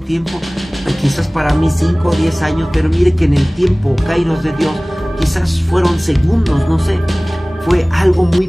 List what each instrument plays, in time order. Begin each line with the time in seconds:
0.26 snare
0.42 snare
0.57 snare
0.73 snare
0.88 snare
1.04 snare
1.19 mid tom
1.49 fingered electric bass E2, tonewheel organ G#3 D4 G4, kick, closed hi-hat
1.80 tonewheel organ G#3 D4 G#4
1.95 tonewheel organ G#3 D4 E4
2.12 snare, closed hi-hat
2.74 fingered electric bass E2, kick, closed hi-hat
2.91 snare
3.36 snare, closed hi-hat
3.53 muted fingered electric bass stroke
3.67 fingered electric bass G#2, kick
3.98 fingered electric bass E3, tonewheel organ G#3 D4 G#4, kick, closed hi-hat
4.30 tonewheel organ G#3 D4 G4
4.46 tonewheel organ G#3 D4 G4
4.60 snare, closed hi-hat
5.08 muted fingered electric bass stroke
5.22 fingered electric bass E2, kick, closed hi-hat
5.85 snare, closed hi-hat
6.15 fingered electric bass E2, kick
6.46 fingered electric bass E2, tonewheel organ G#3 D4 G#4, kick, closed hi-hat
6.78 tonewheel organ G#3 D4 G4
6.94 tonewheel organ G#3 D4 G4
7.08 snare, closed hi-hat
7.26 snare
7.70 fingered electric bass E2, kick, closed hi-hat
8.32 snare, closed hi-hat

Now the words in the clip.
tiempo, eh, quizás para mí 5 o 10 años, pero mire que en el tiempo, Kairos de Dios, quizás fueron segundos, no sé, fue algo muy